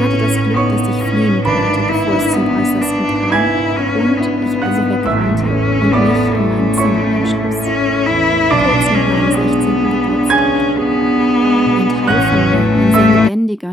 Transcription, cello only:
Already playing: C#4
0.55 B3
1.01 C#4
1.44 D4
1.89 E4
2.33 B3
2.82 D4
3.30 E4
3.76 C#4
4.17 B3
5.03 A3
5.46 C#4
5.91 B3
6.34 A3
7.62 C#4
8.06 E4
8.51 D4
8.95 C#4
9.35 B3
10.29 C#4
10.77 B3
12.09 C#4
12.53 A3

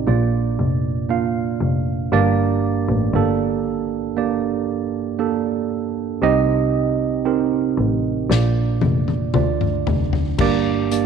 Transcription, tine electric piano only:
Already playing: D#4 G4 D#5
0.07 A#2 A#3 D4 F4 D5
1.09 A#3 D4 F4 F5
2.12 G2 A#3 D4 G4 D5
3.15 A#3 D4 G4 A4
4.17 A#3 D4 G4 D5
5.19 A#3 D4 G4 A4
6.22 C3 C4 D#4 G4 D#5
7.25 C4 D#4 G4 A#4
8.30 A#2 A#3 D4 F4 D5
9.35 D3 A3 D4 F4 D5
10.40 G2 A#3 D4 G4 D5
10.92 A#3 D4 G4 D5

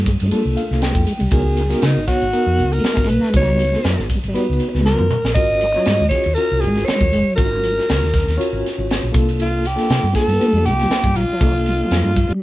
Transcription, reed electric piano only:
0.31 A#3 D4 F4 A4
0.57 F5
0.82 G5
1.31 B3 D#4 F#4 A#4
1.70 B3 D#4 F#4 A#4
2.08 B3 D#4 F#4 C#5
2.33 B3 D#4 F#4 A#4
3.34 B3 D#4 F#4 B4
4.34 B3 D#4 F#4 B4
5.36 C#4 F4 F#4 A#4
5.74 C#4 F4 F#4 C#5
6.11 C#4 F4 F#4 G#4
6.37 C#4 F4 F#4 A#4
7.36 C#4 F4 F#4 A#4
8.37 C#4 F4 F#4 C#5
9.12 A#3 D4 F4 A4
9.76 A#3 D4 F4 A4
10.13 A#3 D4 F4 A4
10.39 A#3 D4 F4 G4
11.40 A#3 D4 F4 A4

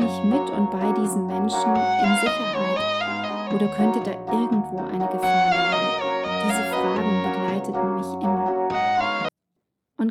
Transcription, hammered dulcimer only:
Already playing: F#3
0.30 F#3 A#3 C#4 F#4
0.81 F#3 A#3 C#4 F#4
1.28 F#3 A#3 C#4 F#4
1.52 F#3 A#3 C#4 F#4
2.03 G#3 B3 D#4 G#4
2.53 G#3 B3 D#4 G#4
3.05 G#3 B3 D#4 G#4
3.28 G#3 B3 D#4 G#4
3.78 F#3 A#3 D#4 F#4
4.27 F#3 A#3 D#4 F#4
4.77 F#3 A#3 D#4 F#4
5.00 F#3 A#3 D#4 F#4
5.52 F#3 A#3 C#4 F#4
6.01 F#3 A#3 C#4 F#4
6.52 F#3 A#3 C#4 F#4
6.74 F#3 A#3 C#4 F#4
7.24 F#3 A#3 C#4 F#4
7.73 F#3 A#3 C#4 F#4
8.22 F#3 A#3 C#4 F#4
8.46 F#3 A#3 C#4 F#4
8.97 G#3 B3 D#4 G#4

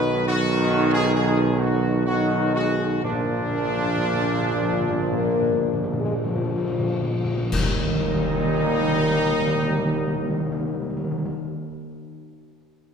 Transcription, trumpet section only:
Already playing: B4
0.27 F#4
0.93 G#4
1.14 G#4
1.59 F#4
2.06 F#4
2.54 F#4
3.03 D4
7.52 D#4

